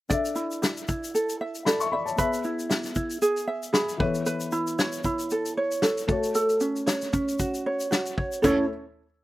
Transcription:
0.09 D4 A4 D5 E5, kick, shaker
0.25 shaker
0.35 E4, shaker
0.51 shaker
0.62 E5, snare, shaker
0.77 shaker
0.88 E4, kick, shaker
1.04 shaker
1.15 A4, shaker
1.29 shaker
1.41 E5
1.55 shaker
1.65 A4 D5 B5, snare, shaker
1.80 E5 C#6, shaker
1.92 D5 E5 B5
2.06 C#5 A5, shaker
2.16 B3 G#4 B4 E5, kick, shaker
2.33 shaker
2.44 E4, shaker
2.59 shaker
2.69 E5, snare, shaker
2.83 snare, shaker
2.85 shaker
2.95 E4, kick, shaker
3.10 shaker
3.22 G#4, shaker
3.37 shaker
3.47 E5
3.63 shaker
3.73 G#4 B5, snare, shaker
3.89 shaker
3.98 E3 B3 A4 B4 C#5, kick
4.15 shaker
4.26 B4, shaker
4.40 shaker
4.52 E4, shaker
4.67 shaker
4.79 C#5, snare, shaker
4.92 shaker
5.04 E4, kick, shaker
5.19 shaker
5.30 A4, shaker
5.45 shaker
5.57 C#5
5.71 shaker
5.82 A4, snare, shaker
5.84 shaker
5.98 shaker
6.07 A3 F#4 A4 C#5, kick, shaker
6.23 shaker
6.34 A4, shaker
6.49 shaker
6.60 C#4, shaker
6.76 shaker
6.86 C#5, snare, shaker
6.89 shaker
7.01 snare, shaker
7.13 C#4, kick, shaker
7.28 shaker
7.39 F#4, kick, shaker
7.54 shaker
7.66 C#5
7.80 shaker
7.91 F#4, snare, shaker
8.06 shaker
8.17 C#5, kick
8.32 shaker
8.42 A3 C#4 E4 A4 C#5, kick, floor tom, china, shaker

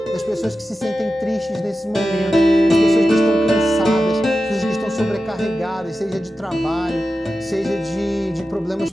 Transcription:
Already playing: A4
0.06 C5
0.44 A2
0.81 C4
1.55 E3
1.95 G3 E4
2.33 G3 E4
2.70 A2 G3 E4
3.09 A3 D4
3.48 A3 D4
3.85 E3 A3 D4
4.24 C4
4.62 A3
4.98 A2 A3
5.39 A3
6.12 E3
6.51 E4
6.89 C4
7.25 A2 E4
7.64 C4
8.39 E3
8.79 E4

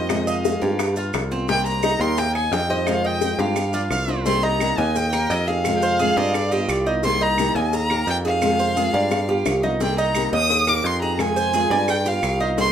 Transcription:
Already playing: F2 C5 D#5
0.09 C3 D#3 G#3 C4 F4, high bongo, claves, maracas
0.27 D#5 F5, high bongo, maracas
0.45 D#3 G#3 C4 F4, high bongo, maracas
0.62 G2 D#3 G#3 C4 F4 G4, high bongo, maracas
0.79 muted nylon-string guitar stroke, high bongo, claves, maracas
0.96 F4, high bongo, maracas
1.13 C2, high bongo, low bongo, claves, maracas
1.31 B3 C4 F4, maracas
1.48 C3 G3 A#3 C4 D#4 G4 G5, high bongo, maracas
1.66 A#5, maracas
1.83 G3 A#3 D#4 G4, high bongo, claves, maracas
2.00 D#2 G3 A#3 D#4 G4 A#4 C6, maracas
2.17 G5, muted nylon-string guitar stroke, high bongo, maracas
2.35 D#5 G#5, claves
2.52 F2 G5, high bongo, low bongo, maracas
2.69 G3 A#3 D#4 G4 C5 D#5, maracas
2.87 C3 D#3 G#3 C4 F4 F5, high bongo, claves, maracas
3.04 D#5 G5, high bongo
3.21 D#3 G#3 C4 F4, high bongo, maracas
3.38 G2 D#3 G#3 C4 F4 G4 F5, high bongo, maracas
3.56 muted nylon-string guitar stroke, high bongo, claves, maracas
3.73 F4 D5, low bongo, maracas
3.91 C2 F5, low bongo, claves, maracas
4.08 B3 C4 F4, low bongo, maracas
4.25 C3 G3 A#3 C4 D#4 G4 C6, cowbell, maracas
4.43 D#4 A#5
4.60 C3 G3 A#3 D#4 G4, cowbell, claves, maracas
4.78 D#2 A#3 D#4 G4 D#5 G#5, cowbell, maracas
4.95 G5, muted nylon-string guitar stroke, cowbell, maracas
5.13 A#3 D#4 G4 A#4, cowbell, claves, maracas
5.30 F2 D#5, cowbell, maracas
5.48 A#3 D#4 G4 G#4 F5, maracas
5.64 C3 D#3 G#3 C4 F4, cowbell, claves, maracas
5.76 G5
5.82 C5 F5, maracas
5.99 C3 D#3 G#3 C4 F4 G#4, cowbell, maracas
6.17 G2 G#3 C4 F4 D5 D#5, cowbell, maracas
6.34 D5, muted nylon-string guitar stroke, cowbell, claves, maracas
6.51 B3 F4 G4 D#5, maracas
6.68 C2 D5, cowbell, claves, maracas
6.86 B3 D#4 F4, maracas
7.03 C3 G3 A#3 C4 D#4 G4 C6, cowbell, maracas
7.21 D#4 A#5
7.38 C3 G3 A#3 D#4 G4, cowbell, claves, maracas
7.55 D#2 A#3 D#4 G4 D#5 G#5, cowbell, maracas
7.73 A#5, muted nylon-string guitar stroke, cowbell, maracas
7.90 A#3 D#4 G4 A#4, cowbell, claves
8.07 F2 G5, cowbell, maracas
8.24 A#3 D#4 G4 G#4 F5, maracas
8.42 C3 D#3 G#3 C4 F4, cowbell, claves, maracas
8.59 C5, maracas
8.76 C3 D#3 G#3 C4 F4 G#4, cowbell, maracas
8.94 G2 G#3 C4 F4 D5, cowbell, maracas
9.11 muted nylon-string guitar stroke, cowbell, high bongo, claves, maracas
9.28 B3 F4 G4
9.46 C2, cowbell, low bongo, claves, maracas
9.63 B3 D#4 F4, low bongo, maracas
9.80 C3 G3 A#3 C4 D#4 G4 G5, cowbell, maracas
9.98 D#4 A#5, maracas
10.15 C3 G3 A#3 D#4 G4, cowbell, claves, maracas
10.33 D#2 A#3 D#4 G4 D#5 D#6, cowbell, maracas
10.50 muted nylon-string guitar stroke, cowbell, maracas
10.67 A#3 D#4 G4 A#4 D6, cowbell, claves, maracas
10.84 F2 C6, cowbell, maracas
11.01 A#3 D#4 G4 G#4 A#5, maracas
11.18 C3 D#3 G#3 C4 F4 G#5, cowbell, claves, maracas
11.36 C5, maracas
11.53 C3 D#3 G#3 C4 F4 G#4, cowbell, maracas
11.70 G2 G#3 C4 F4 D5, cowbell, maracas
11.88 G5, muted nylon-string guitar stroke, cowbell, claves, maracas
12.05 B3 F4 G4 F5, maracas
12.23 C2, cowbell, claves, maracas
12.40 B3 D#4 F4, maracas
12.57 C3 G3 A#3 C4 D#4 G4 C6, cowbell, maracas

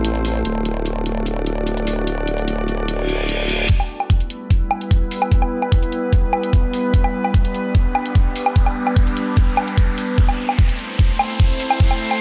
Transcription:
Already playing: A1 A3 C4 E4 C5
0.05 closed hi-hat
0.15 closed hi-hat
0.25 open hi-hat
0.45 D1 D4 F#4 D5, closed hi-hat
0.65 closed hi-hat
0.86 closed hi-hat
1.06 closed hi-hat
1.26 closed hi-hat
1.46 closed hi-hat
1.67 closed hi-hat
1.77 closed hi-hat
1.87 open hi-hat
2.07 closed hi-hat
2.27 closed hi-hat
2.38 closed hi-hat
2.48 closed hi-hat
2.68 closed hi-hat
2.88 closed hi-hat, reverse cymbal
3.09 closed hi-hat
3.29 closed hi-hat
3.39 closed hi-hat
3.49 open hi-hat
3.69 G3 B3 E4 B4, kick, closed hi-hat, riser
3.80 low woodblock
4.00 low woodblock
4.10 kick, closed hi-hat
4.20 closed hi-hat
4.30 closed hi-hat
4.50 kick, closed hi-hat
4.71 low woodblock
4.81 closed hi-hat
4.91 kick, closed hi-hat
5.11 open hi-hat
5.22 low woodblock
5.32 kick, closed hi-hat
5.42 low woodblock
5.62 low woodblock
5.72 kick, closed hi-hat
5.83 closed hi-hat
5.92 closed hi-hat
6.13 kick, closed hi-hat
6.33 low woodblock
6.43 closed hi-hat
6.53 kick, closed hi-hat
6.73 open hi-hat
6.94 D4, kick, closed hi-hat
7.04 low woodblock
7.25 low woodblock
7.34 kick, closed hi-hat
7.45 closed hi-hat
7.55 closed hi-hat
7.75 kick, closed hi-hat
7.95 low woodblock
8.06 closed hi-hat
8.15 kick, closed hi-hat
8.36 open hi-hat
8.46 low woodblock
8.56 kick, closed hi-hat
8.66 low woodblock
8.87 low woodblock
8.96 kick, closed hi-hat
9.07 closed hi-hat
9.17 closed hi-hat
9.37 kick, closed hi-hat
9.57 low woodblock
9.68 closed hi-hat
9.77 kick, closed hi-hat
9.98 open hi-hat
10.18 A3 C4 E4 C5, kick, closed hi-hat
10.29 low woodblock
10.49 low woodblock
10.59 kick, closed hi-hat
10.69 closed hi-hat
10.79 closed hi-hat
10.99 kick, closed hi-hat
11.19 low woodblock
11.30 closed hi-hat
11.40 kick, closed hi-hat
11.60 open hi-hat
11.70 low woodblock
11.80 kick, closed hi-hat
11.91 low woodblock
12.11 low woodblock

